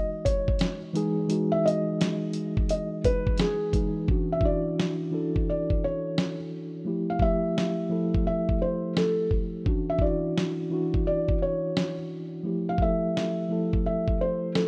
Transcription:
Already playing: tine electric piano E3 G#3 D#4 F#4, felt piano D#5
0.25 felt piano C#5, kick, closed hi-hat
0.48 kick
0.59 snare, closed hi-hat
0.93 tine electric piano E3 G#3 D#4 G#4, closed hi-hat
1.28 tine electric piano E3 G#3 D#4 F#4, closed hi-hat
1.52 felt piano E5
1.65 felt piano D#5, closed hi-hat
2.01 snare, closed hi-hat
2.33 closed hi-hat
2.57 kick
2.69 felt piano D#5, closed hi-hat
3.04 felt piano B4, kick, closed hi-hat
3.27 kick
3.38 felt piano G#4, snare, closed hi-hat
3.72 tine electric piano E3 G#3 D#4 G#4, kick, closed hi-hat
4.08 tine electric piano E3 C#4 D4 F#4, kick
4.32 felt piano E5
4.41 tine electric piano E3 D4 E4 F#4, kick
4.45 felt piano D5
4.80 snare
5.11 tine electric piano E3 D4 E4 A4
5.36 kick
5.50 felt piano D5
5.70 kick
5.84 felt piano C#5
6.18 snare
6.85 tine electric piano F3 A3 E4 G4
7.10 felt piano F5
7.19 tine electric piano F3 A3 E4, felt piano E5, kick
7.24 tine electric piano G4
7.58 snare
7.89 tine electric piano F3 A3 E4 A4
8.14 kick
8.27 felt piano E5
8.49 kick
8.62 felt piano C5
8.97 felt piano A4, snare
9.31 kick
9.65 tine electric piano E3 C#4 D4 F#4, kick
9.90 felt piano E5
9.99 tine electric piano E3 D4 E4, felt piano D5, kick
10.04 tine electric piano F#4
10.38 snare
10.70 tine electric piano E3 D4 E4 F#4
10.94 kick
11.07 felt piano D5
11.29 kick
11.42 felt piano C#5
11.77 snare
12.43 tine electric piano F3 A3 E4 G4
12.69 felt piano F5
12.78 tine electric piano F3 A3 E4, kick
12.82 tine electric piano A4, felt piano E5
13.17 snare
13.49 tine electric piano F3 A3 E4 A4
13.73 kick
13.86 felt piano E5
14.08 kick
14.21 felt piano C5
14.55 felt piano A4, snare

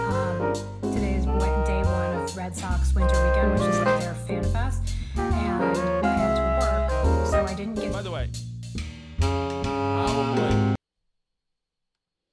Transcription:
Already playing: baritone saxophone C#3, muted trumpet A#4
0.09 upright bass G1, baritone saxophone D3, muted trumpet C5, open hi-hat
0.39 baritone saxophone C#3, upright piano G3 D4 F4 A#4, muted trumpet A#4
0.54 closed hi-hat
0.82 upright piano G#3 C4 E4 F#4, open hi-hat
0.95 upright bass C2, open hi-hat
1.26 baritone saxophone D#3, muted trumpet A#4
1.40 closed hi-hat
1.82 upright bass F2, baritone saxophone D#3, muted trumpet C5, open hi-hat
2.12 baritone saxophone C#3, muted trumpet A#4
2.27 closed hi-hat
2.56 snare
2.69 upright bass C2, open hi-hat
2.99 baritone saxophone D#3, muted trumpet C5
3.13 closed hi-hat
3.42 upright piano G#3 D4 G4 C5
3.55 upright bass A#1, baritone saxophone F3, open hi-hat
3.60 muted trumpet D5
3.72 snare
3.85 baritone saxophone D#3, muted trumpet C5, snare
4.00 closed hi-hat
4.29 upright piano G#3 D4 G4 C5
4.42 upright bass F1, open hi-hat
4.87 closed hi-hat
5.00 upright bass C2
5.14 upright bass D2, baritone saxophone A#2, muted trumpet G4, open hi-hat
5.29 upright bass D#2, baritone saxophone A#2, muted trumpet F4, open hi-hat
5.59 baritone saxophone C#3, upright piano G3 C#4 F4 C5, muted trumpet A#4
5.74 baritone saxophone F3, muted trumpet C#5, closed hi-hat
6.01 upright piano G#3 C4 E4 F#4, baritone saxophone G#3, muted trumpet F5, open hi-hat
6.16 upright bass C2, baritone saxophone G#3, muted trumpet E5, open hi-hat
6.60 closed hi-hat
6.88 baritone saxophone D#3, muted trumpet C5, open hi-hat
7.03 upright bass D#2, baritone saxophone C#3, upright piano G3 C#4 F4 C5, muted trumpet A#4, open hi-hat
7.32 baritone saxophone G3, muted trumpet D#5, kick
7.47 closed hi-hat
7.74 upright piano G#3 D4 G4 C5, muted upright bass stroke, open hi-hat
7.88 upright bass A#1, open hi-hat
8.19 kick
8.34 closed hi-hat
8.63 open hi-hat
8.75 upright bass D#2, ride
9.18 upright bass F2, baritone saxophone C#3, hi-hat pedal, ride
9.50 ride
9.62 upright bass G2, baritone saxophone C#3, ride
10.06 upright bass A#2, hi-hat pedal, ride
10.34 baritone saxophone C3, upright piano G#3 C4 F4 F#4 A#4, ride
10.49 upright bass G#2, ride

